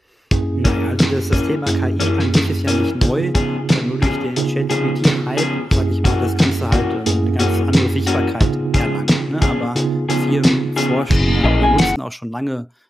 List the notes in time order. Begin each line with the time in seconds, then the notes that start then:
0.31 F#2 A#3 C#4 E4 G#4, kick, closed hi-hat
0.64 E3 A#3 C#4, kick, closed hi-hat
0.99 snare, closed hi-hat
1.32 E3 A#3 C#4, kick, closed hi-hat
1.66 F#2 A#3 C#4 E4 G#4, closed hi-hat
2.00 F#2 E3 A#3 C#4 E4 G#4, closed hi-hat
2.19 snare
2.34 snare, closed hi-hat
2.67 E3 A#3 C#4, closed hi-hat
3.01 C#3 B3 D#4 F4 G#4, kick, closed hi-hat
3.35 F3 B3 C#4 G#4, kick, closed hi-hat
3.69 snare, closed hi-hat
4.02 F3 B3 C#4 G#4, kick, closed hi-hat
4.36 C#3 B3 D#4 F4 G#4, closed hi-hat
4.70 C#3 F3 B3 C#4 D#4 F4 G#4, closed hi-hat
5.04 snare, closed hi-hat
5.37 F3 B3 C#4 G#4, closed hi-hat
5.71 F#2 A#3 C#4 E4 G#4, kick, closed hi-hat
6.04 E3 A#3 C#4 F#4, kick, closed hi-hat
6.39 snare, closed hi-hat
6.72 E3 A#3 C#4 F#4, kick, closed hi-hat
7.06 F#2 A#3 C#4 E4 G#4, closed hi-hat
7.39 F#2 E3 A#3 C#4 E4 F#4 G#4, closed hi-hat
7.73 snare, closed hi-hat
8.07 E3 A#3 C#4 F#4, closed hi-hat
8.41 C#3 B3 D#4 F4 G#4, kick, closed hi-hat
8.74 F3 B3 C#4 G#4, kick, closed hi-hat
9.08 snare, closed hi-hat
9.42 F3 B3 C#4 G#4, kick, closed hi-hat
9.75 C#3 B3 D#4 F4 G#4, closed hi-hat
10.09 C#3 F3 B3 C#4 D#4 F4 G#4, closed hi-hat
10.44 snare, closed hi-hat
10.76 F3 B3 C#4 G#4, closed hi-hat
11.10 F#1 A#3 C#4 E4 G#4, kick, crash
11.44 A#1 E3 A#3 C#4 G#4 D#5
11.62 A#3 C#4 E4 G#4 G#5
11.78 F#1 F#5, snare, closed hi-hat